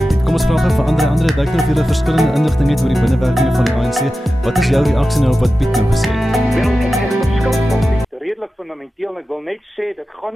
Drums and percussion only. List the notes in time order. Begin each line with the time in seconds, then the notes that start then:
0.10 kick, cabasa
0.28 cabasa
0.40 cabasa
0.58 cabasa
0.70 kick, cabasa
0.87 cabasa
0.99 cabasa, low woodblock
1.17 cabasa
1.29 finger snap, kick, cabasa
1.47 cabasa
1.59 cabasa, low woodblock
1.76 cabasa
1.88 kick, cabasa
2.06 cabasa
2.18 cabasa, low woodblock
2.36 cabasa
2.48 kick, cabasa
2.65 cabasa
2.78 cabasa
2.95 cabasa
3.07 kick, cabasa
3.25 cabasa
3.37 cabasa, low woodblock
3.54 cabasa
3.67 finger snap, kick, cabasa
3.84 cabasa
3.96 cabasa, low woodblock
4.14 cabasa
4.26 kick, cabasa
4.44 cabasa
4.56 cabasa, low woodblock
4.73 cabasa
4.85 kick, cabasa
5.03 cabasa
5.15 cabasa
5.32 cabasa
5.45 kick, cabasa
5.62 cabasa
5.74 cabasa, low woodblock
5.92 cabasa
6.04 finger snap, kick, cabasa
6.22 cabasa
6.34 cabasa, low woodblock
6.51 cabasa
6.63 kick, cabasa
6.81 cabasa
6.93 cabasa, low woodblock
7.11 cabasa
7.23 kick, cabasa
7.40 cabasa
7.53 cabasa
7.70 cabasa
7.82 kick, cabasa
8.00 cabasa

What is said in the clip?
Piet, kom ons vra gou vir ander ander lyk nou of jy 'n verskillende inligting het oor die binnewerkinge van die ANC. Wat is jou reaksie nou op wat Piet nou gesê het? Wel, ek ek verskil van Piet redelik fundamenteel en ek wil net sê dit gaan